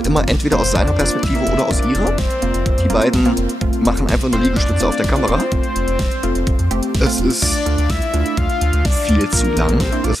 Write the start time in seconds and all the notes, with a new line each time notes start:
Already playing: A#3 C4 F4
0.04 F1, closed hi-hat
0.16 F1, closed hi-hat
0.28 F1, kick, snare, closed hi-hat
0.40 closed hi-hat
0.52 F1 A#3 C4 F4 C5, closed hi-hat
0.64 F1, closed hi-hat
0.75 F1 D5, kick, closed hi-hat
0.87 F2, closed hi-hat
0.99 F1 A#3 C4 F4, closed hi-hat
1.11 closed hi-hat
1.23 A#1 E5, kick, snare, closed hi-hat
1.35 A#3 C4 E4, closed hi-hat
1.47 F1, closed hi-hat
1.59 closed hi-hat
1.71 F1 A#3 C4 F4 D5, kick, closed hi-hat
1.83 closed hi-hat
1.95 F1, closed hi-hat
2.06 F1, closed hi-hat
2.18 F1 C5, kick, snare, closed hi-hat
2.30 closed hi-hat
2.42 F1 A#3 C4 F4, closed hi-hat
2.54 F1, closed hi-hat
2.66 F1, kick, closed hi-hat
2.78 F2, closed hi-hat
2.90 F1 A#3 C4 F4, closed hi-hat
3.02 closed hi-hat
3.13 A#1, kick, snare, closed hi-hat
3.25 A#3 C4 F4, closed hi-hat
3.37 F1, closed hi-hat
3.49 closed hi-hat
3.61 F1 A3 C4 F4, kick, closed hi-hat
3.73 closed hi-hat
3.85 F1, closed hi-hat
3.97 F1, closed hi-hat
4.09 F1, kick, snare, closed hi-hat
4.21 closed hi-hat
4.33 F1 A3 C4 F4 C5, closed hi-hat
4.45 F1, closed hi-hat
4.56 F1 D5, kick, closed hi-hat
4.68 F2, closed hi-hat
4.80 F1 A3 C4 F4, closed hi-hat
4.92 closed hi-hat
5.04 A1, kick, snare, closed hi-hat
5.16 A3 C4 F4, closed hi-hat
5.28 E1 C5, closed hi-hat
5.40 closed hi-hat
5.52 F1 A3 C4 F4, kick, closed hi-hat
5.63 closed hi-hat
5.76 F1, closed hi-hat
5.87 F1, closed hi-hat
5.99 F1, kick, snare, closed hi-hat
6.11 closed hi-hat
6.23 F1 A3 C4 F4, closed hi-hat
6.35 F1, closed hi-hat
6.47 F1, kick, closed hi-hat
6.59 F2, closed hi-hat
6.71 F1 A3 C4 G4, closed hi-hat
6.83 closed hi-hat
6.94 A1, kick, snare, closed hi-hat
7.06 A3 C4 F4, closed hi-hat
7.18 E1, closed hi-hat
7.30 closed hi-hat
7.42 D2 A3 D4 F4 D5, kick, closed hi-hat, crash
7.54 closed hi-hat
7.66 D2 A3 D4 F4, closed hi-hat
7.78 D2, closed hi-hat
7.90 D2 E5, kick, snare, closed hi-hat
8.02 closed hi-hat
8.13 D2 A3 D4 F4, closed hi-hat
8.26 closed hi-hat
8.37 D2 F5, kick, closed hi-hat
8.49 closed hi-hat
8.61 D2, closed hi-hat
8.73 D2, closed hi-hat
8.85 C2 D5, kick, snare, closed hi-hat
8.97 closed hi-hat
9.09 D2, closed hi-hat
9.21 closed hi-hat
9.33 A#1 A#3 D4 F4 A#4, kick, closed hi-hat
9.44 closed hi-hat
9.56 A#1, closed hi-hat
9.68 A#1, closed hi-hat
9.80 A#1 C5, kick, snare, closed hi-hat
9.92 A#3 D4 E4, closed hi-hat
10.04 A#1 A#3 D4 F4 D5, closed hi-hat